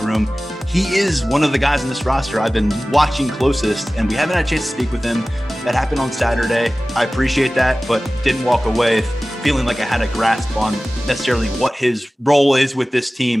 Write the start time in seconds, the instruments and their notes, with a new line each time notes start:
Already playing: analog synth pad F3 A3 C4 A4 C5, grand piano F3 A3 C4 F4, supersaw synth F4 A4 C5, digital synth lead C5, riser
0.03 closed hi-hat
0.15 supersaw synth F4 A4 D5, digital synth lead D5, kick, snare, closed hi-hat
0.27 soft synth lead C5, closed hi-hat
0.38 open hi-hat
0.50 supersaw synth F4 A4 C5, digital synth lead C5, snare
0.61 kick, closed hi-hat
0.73 closed hi-hat
0.83 grand piano G2 G3 B3 D4 G4, supersaw synth F4 A4 F5, digital synth lead F5, open hi-hat
1.08 analog synth pad D3 G3 B3 G4 B4, supersaw synth D4 G4 B4, digital synth lead B4, kick, snare, closed hi-hat
1.19 soft synth lead E5, closed hi-hat
1.31 open hi-hat
1.43 supersaw synth D4 G4 A4, digital synth lead A4, snare, closed hi-hat
1.54 kick, closed hi-hat
1.66 closed hi-hat
1.77 grand piano G2 G3 B3 D4 G4, supersaw synth D4 G4 B4, digital synth lead B4, snare, open hi-hat
1.89 closed hi-hat
2.01 supersaw synth D4 G4 D5, digital synth lead D5, kick, snare, closed hi-hat
2.12 closed hi-hat
2.24 open hi-hat
2.36 supersaw synth D4 G4 B4, digital synth lead B4, closed hi-hat
2.47 kick, closed hi-hat
2.59 closed hi-hat
2.69 grand piano C3 G3 C4 D4 E4, supersaw synth D4 G4 E5, digital synth lead E5, snare, open hi-hat
2.82 closed hi-hat
2.94 analog synth pad C4 E4 C5, supersaw synth D4 E4 G4 C5 E5, digital synth lead E5, kick, snare, closed hi-hat
3.06 soft synth lead D5, closed hi-hat
3.17 open hi-hat
3.29 supersaw synth D4 E4 G4 C5 D5, digital synth lead D5, closed hi-hat
3.40 soft synth lead C5, kick, closed hi-hat
3.52 closed hi-hat
3.63 grand piano C3 G3 C4 D4 E4, supersaw synth D4 E4 G4 C5 E5, digital synth lead E5, snare, open hi-hat
3.75 closed hi-hat
3.87 supersaw synth D4 E4 G4 C5 G5, digital synth lead G5, kick, snare, closed hi-hat
3.99 closed hi-hat
4.10 open hi-hat
4.22 supersaw synth D4 E4 G4 C5 E5, digital synth lead E5, snare, closed hi-hat
4.33 kick, closed hi-hat
4.45 closed hi-hat
4.56 grand piano A2 A3 C4 E4 B4, supersaw synth D4 E4 G4 C5 A5, soft synth lead A4, digital synth lead A5, snare, open hi-hat
4.68 closed hi-hat
4.80 analog synth pad C3 A3 E4 A4 B4, supersaw synth C4 E4 A4 B4 E5, digital synth lead E5, kick, snare, closed hi-hat
4.92 closed hi-hat
5.03 open hi-hat
5.15 supersaw synth C4 E4 A4 B4 D5, digital synth lead D5, snare, closed hi-hat
5.26 kick, closed hi-hat
5.38 closed hi-hat
5.49 grand piano A2 A3 B3 C4 E4, supersaw synth C4 E4 A4 B4 E5, digital synth lead E5, snare, open hi-hat
5.61 soft synth lead G4, closed hi-hat
5.73 supersaw synth C4 E4 A4 B4 G5, digital synth lead G5, kick, snare, closed hi-hat
5.85 closed hi-hat
5.96 grand piano A2 A3 B3 C4 E4, supersaw synth C4 E4 A4 B4 G5, soft synth lead G4, digital synth lead G5, open hi-hat
6.08 supersaw synth C4 E4 A4 B4 G5, digital synth lead G5, closed hi-hat
6.19 soft synth lead G4, kick, closed hi-hat
6.31 grand piano A2 A3 B3 C4 E4, supersaw synth C4 E4 A4 B4 A5, digital synth lead A5, closed hi-hat
6.42 grand piano F3 A3 C4 F4, snare, open hi-hat
6.55 closed hi-hat
6.66 analog synth pad F3 F4, supersaw synth F4 A4 C5, digital synth lead C5, kick, snare, closed hi-hat
6.78 soft synth lead D5, closed hi-hat
6.89 snare, open hi-hat
7.01 supersaw synth F4 A4 C5, digital synth lead C5, closed hi-hat
7.12 soft synth lead C5, kick, snare, closed hi-hat
7.24 closed hi-hat
7.35 grand piano F3 A3 C4 F4, supersaw synth F4 A4 C5, digital synth lead C5, snare, open hi-hat
7.47 closed hi-hat
7.59 supersaw synth F4 A4 C5, digital synth lead C5, kick, snare, closed hi-hat
7.71 soft synth lead D5, closed hi-hat
7.82 snare, open hi-hat
7.94 supersaw synth F4 A4 C5, digital synth lead C5, closed hi-hat
8.06 soft synth lead C5, kick, snare, closed hi-hat
8.17 closed hi-hat
8.28 grand piano F3 A3 C4 F4, supersaw synth F4 A4 C5, digital synth lead C5, snare, open hi-hat
8.40 closed hi-hat
8.52 analog synth pad D3 G3 B3 G4 B4, supersaw synth F4 A4 B4, digital synth lead B4, kick, snare, closed hi-hat
8.64 soft synth lead D5, closed hi-hat
8.75 snare, open hi-hat
8.87 supersaw synth F4 A4 B4, digital synth lead B4, closed hi-hat
8.99 soft synth lead B4, kick, snare, closed hi-hat
9.10 closed hi-hat
9.21 grand piano F3 A3 B3 F4, supersaw synth F4 A4 B4, digital synth lead B4, snare, open hi-hat
9.33 closed hi-hat
9.45 supersaw synth F4 A4 B4, digital synth lead B4, kick, snare, closed hi-hat
9.57 soft synth lead D5, closed hi-hat
9.68 snare, open hi-hat
9.80 supersaw synth F4 A4 B4, digital synth lead B4, closed hi-hat
9.92 soft synth lead B4, kick, snare, closed hi-hat
10.03 closed hi-hat
10.14 grand piano F3 A3 B3 F4, supersaw synth F4 A4 B4, digital synth lead B4, snare, open hi-hat
10.27 closed hi-hat
10.37 analog synth pad D3 C4 E4 C5, grand piano E3 A3 C4 E4, supersaw synth E4 A4 C5, digital synth lead C5, kick, snare, closed hi-hat
10.50 soft synth lead D5, snare, closed hi-hat
10.61 snare, open hi-hat
10.73 supersaw synth E4 A4 C5, digital synth lead C5, snare, closed hi-hat
10.83 grand piano E3 A3 C4 E4, supersaw synth E4 A4 C5, digital synth lead C5, kick, snare, closed hi-hat
10.96 soft synth lead D5, snare, closed hi-hat
11.08 snare, open hi-hat
11.19 supersaw synth E4 A4 C5, digital synth lead C5, snare, closed hi-hat
11.30 grand piano E3 A3 C4 E4, supersaw synth E4 A4 C5, digital synth lead C5, kick, snare, closed hi-hat
11.43 soft synth lead D5, snare, closed hi-hat
11.55 snare, open hi-hat